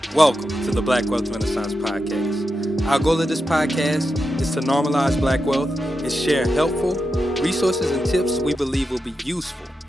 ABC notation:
X:1
M:4/4
L:1/16
Q:1/4=168
K:Fm
V:1 name="Synth texture"
[ee']16- | [ee']16- | [ee']16- | [ee']16- |
[ee']16- | [ee']16 |]
V:2 name="Analog synth pad"
[A,EFG]3 [A,EFG]12- [A,EFG] | [A,EFG]3 [A,EFG]8- [A,EFG] [A,EFG] z3 | [_F,_CDE]3 [F,CDE]12- [F,CDE] | [_F,_CDE]3 [F,CDE]8- [F,CDE] [F,CDE] z3 |
[_C_GAB]3 [CGAB]12- [CGAB] | [_C_GAB]3 [CGAB]8- [CGAB] [CGAB] z3 |]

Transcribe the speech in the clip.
Welcome to the Black Wealth Renaissance Podcast. Our goal of this podcast is to normalize black wealth and share helpful resources and tips we believe will be useful